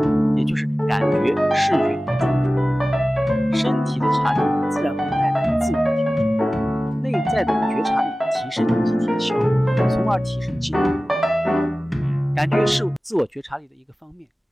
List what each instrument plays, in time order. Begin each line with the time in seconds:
Already playing: grand piano D3 C#4 E4 F#4 A4
0.03 upright bass D2
0.79 grand piano A4
0.99 grand piano B3 D4 F4 G#4 C#5
1.12 upright bass G1, grand piano B4
1.37 grand piano D#5
1.51 grand piano G5
1.71 grand piano B3 D4 F4 G#4 E5
1.85 grand piano F5
2.07 upright bass B1, grand piano D5
2.19 upright bass C2, grand piano B3 D4 E4 F#4 E5
2.40 grand piano F#4
2.45 grand piano G4
2.57 grand piano B4
2.80 grand piano D5
2.93 grand piano E5
3.16 grand piano C#5
3.27 upright bass D2, grand piano C5
3.53 grand piano E4
3.64 grand piano B3 C4 E4 F#4
4.00 grand piano B3 C4 E4 A4 B5
4.25 grand piano G#5
4.35 upright bass G1, grand piano B3 D4 F#4 A4 G5
4.63 grand piano B4
4.76 grand piano D5
4.99 grand piano F#5
5.08 upright bass C#2, grand piano G5
5.35 grand piano E5
5.44 upright bass D#2
5.48 grand piano D#5
5.61 grand piano F5
5.74 grand piano D#5
5.85 grand piano C#5
6.06 grand piano C#5
6.17 upright bass A2
6.39 grand piano A3 C#4 E4 F#4
6.53 upright bass D2
7.14 grand piano F5
7.25 upright bass D#2, grand piano F#5
7.47 grand piano A3 C#4 E4 F#4 G#5
7.62 grand piano A5
7.85 grand piano G5
7.99 grand piano F#5
8.20 grand piano E5
8.35 grand piano F#5
8.56 grand piano A#2 A3 C4 D4 F4
8.69 upright bass A#1, grand piano A3 C4 D4 F4
9.08 grand piano A#4
9.30 grand piano G#4
9.41 upright bass C2, grand piano A4
9.67 grand piano C5
9.77 upright bass B1, grand piano A3 C#4 D#4 F#4 C#5
10.48 upright bass D#2
10.73 grand piano G3 B3 D4 F#4
10.85 upright bass E2
11.10 grand piano D5
11.23 grand piano E5
11.45 grand piano G3 B3 D4 F#4
11.92 upright bass C#2
12.52 grand piano G#3 B3 D#4 F4
12.64 upright bass C#3